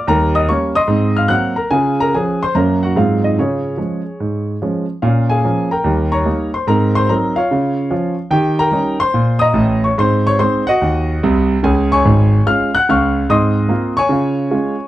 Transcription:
X:1
M:4/4
L:1/8
Q:"Swing" 1/4=145
K:Db
V:1 name="Grand piano"
[Bb] [ee'] [dd'] [ec'e']2 [ff'] [gg'] [Bb] | [Aa] [Bb] [Aa] [cc'] [Bb] [Gg] [Ff] [Ee] | [DAd]6 z2 | [Ff] [Afa]2 [B=gb]2 [dbd']2 [cc'] |
[Bb] [cc'] [Bb] [Fdf]4 z | [=G=g] [Bgb]2 [cc']2 [ebe']2 [dd'] | [cc'] [dd'] [cc'] [Geg]4 z | [Aa] [dad']3 [ff'] [gg'] [fd'f']2 |
[ec'e']3 [dad']4- [dad'] |]
V:2 name="Grand piano" clef=bass
[E,,=G,]2 [G,B,D]2 [A,,C]2 [_G,B,C]2 | [D,F]2 [F,D]2 [G,,G,B,D]2 [A,,G,A,C]2 | [D,F]2 [F,A,D]2 A,,2 [F,A,D]2 | [B,,D]2 [F,B,D]2 [E,,=G,]2 [G,B,E]2 |
[A,,C]2 [G,CE]2 [D,F]2 [F,DF]2 | E,2 [=G,DE]2 B,,2 [=A,,,=A,,]2 | [A,,C]2 [A,CE]2 E,,2 [C,,C,]2 | [D,,D,]2 [A,,,A,,]2 [A,DF]2 [D,,D,]2 |
[A,,C]2 [B,CF]2 [D,F]2 [A,DF]2 |]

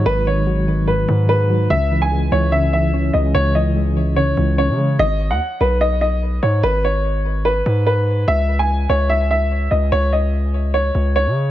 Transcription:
X:1
M:4/4
L:1/16
Q:1/4=146
K:G#m
V:1 name="Grand piano"
B2 c6 B4 B4 | e3 g3 c2 e2 e4 d2 | c2 d6 c4 c4 | d3 f3 B2 d2 d4 c2 |
B2 c6 B4 B4 | e3 g3 c2 e2 e4 d2 | c2 d6 c4 c4 |]
V:2 name="Synth keys" clef=bass
[G,,D,F,G,]2 D,2 F,2 D,2 G,,2 D,2 G,2 F,2 | C,2 E,2 G,2 E,2 C,2 E,2 C2 G,2 | C,2 E,2 G,2 E,2 C,2 E,2 C2 G,2 | z16 |
z16 | z16 | z16 |]
V:3 name="808-style bass" clef=bass
G,,,8- G,,,2 G,,6 | C,,6 C,,8 C,,2 | C,,8- C,,2 C,,3 C,3 | G,,,3 D,, z2 B,,,8 G,,2 |
G,,,8- G,,,2 G,,6 | C,,6 C,,8 C,,2 | C,,8- C,,2 C,,3 C,3 |]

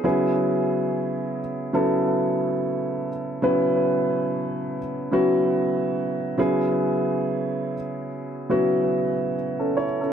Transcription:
X:1
M:4/4
L:1/16
Q:"Swing 16ths" 1/4=71
K:F#m
V:1 name="Upright piano"
z16 | z16 | z12 z [CA] [Ec] [CA] |]
V:2 name="Upright piano"
[C,F,B,EG]6 z2 [C,F,B,EA]6 z2 | [C,F,B,EB]6 z2 [C,F,B,EF]6 [C,F,B,EG]2- | [C,F,B,EG]4 z4 [C,F,B,EF]6 z2 |]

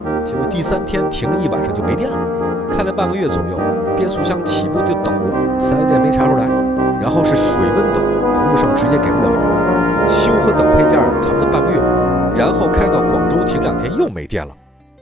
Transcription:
X:1
M:3/4
L:1/16
Q:1/4=102
K:Eb
V:1 name="Trumpet"
B2 B2 B2 B2 B2 B2 | B2 B2 B2 B2 B2 B2 | e2 e2 e2 e2 e2 e2 | c2 c2 c2 c2 c2 c2 |
[K:Ebm] c8 c4 | B12 | B4 d4 ^d4 | e8 f2 z2 |]
V:2 name="Trumpet"
G2 G2 G2 G2 G2 G2 | A2 A2 A2 A2 A2 A2 | G2 G2 G2 G2 G2 G2 | G2 G2 G2 G2 G2 G2 |
[K:Ebm] A8 A4 | F4 F8 | E4 F4 ^F4 | G8 F2 z2 |]
V:3 name="French horn"
E2 E2 E2 E2 E2 E2 | D2 D2 D2 D2 D2 D2 | E2 E2 E2 E2 E2 E2 | E2 E2 E2 E2 E2 E2 |
[K:Ebm] F8 E4 | =D8 F4 | G4 F4 ^D2 _D2 | E8 =D2 z2 |]
V:4 name="Trombone"
B,3 G, F,2 E,2 G,3 A, | B,8- B,2 z2 | B,3 G, F,2 E,2 G,3 B, | C8- C2 z2 |
[K:Ebm] E3 C B,2 A,2 C3 D | =D3 B, A,2 G,2 A,3 B, | E3 C B,2 A,2 ^F,4 | B,8- B,2 z2 |]
V:5 name="Bass trombone" clef=bass
E,,2 E,,2 E,,2 E,,2 E,,2 E,,2 | F,,2 F,,2 F,,2 F,,2 F,,2 F,,2 | G,,2 G,,2 G,,2 G,,2 G,,2 G,,2 | C,,2 C,,2 C,,2 C,,2 C,,2 C,,2 |
[K:Ebm] A,,,12 | B,,,8 =D,,4 | E,,4 D,,4 =B,,,4 | B,,,8 B,,,2 z2 |]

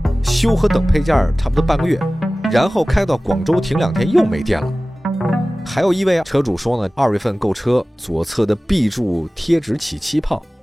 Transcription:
X:1
M:4/4
L:1/8
Q:1/4=138
K:Em
V:1 name="Synth pluck" clef=bass
[E,,E,] B,, E, F,2 E,,2 E, | C, E, G, A,2 C,2 G, | C, E, G, A,2 C,2 G, | [B,,E,G,B,]8- |
[B,,E,G,B,]8 |]
V:2 name="808-style bass" clef=bass
E,,,4- E,,, E,,,3 | z8 | z8 | z8 |
z8 |]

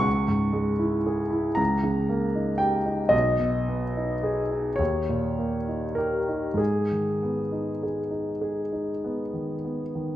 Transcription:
X:1
M:6/8
L:1/16
Q:3/8=36
K:G#m
V:1 name="Grand piano"
c'6 a4 =g2 | d6 c4 A2 | G6 z6 |]
V:2 name="Grand piano"
C,, G,, G, E G E C,, C, A, D =G D | B,,, B,, B, D G D D,, A,, A, D =G D | G,, D, B, D G D G D B, D, B, D, |]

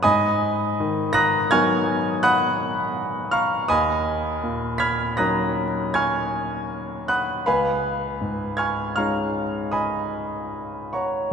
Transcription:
X:1
M:5/4
L:1/8
Q:1/4=80
K:G#dor
V:1 name="Grand piano"
[dgbd']3 [ad'f'a'] [gc'e'g']2 [fbd'f']3 [eac'e'] | [dgbd']3 [be'g'b'] [ad'f'a']2 [gc'e'g']3 [fbd'f'] | [Begb]3 [gc'e'g'] [eac'e']2 [dgbd']3 [cfac'] |]
V:2 name="Grand piano"
G,,2 D,2 [F,B,DA]6 | D,,2 A,,2 [F,CDA]6 | C,,2 G,,2 [G,CDE]6 |]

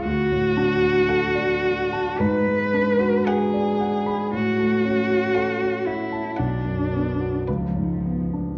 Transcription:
X:1
M:4/4
L:1/16
Q:1/4=57
K:F#m
V:1 name="Violin"
z4 f4 z4 f4 | z4 f4 f4 B4 |]
V:2 name="Cello"
F8 B4 G4 | F6 E2 D4 ^E,4 |]
V:3 name="Grand piano"
D,, A,, D F A d f a G,, G, D F B d f b | A,, A, C F A c f a B,,, F,, B, F C,, G,, B, D |]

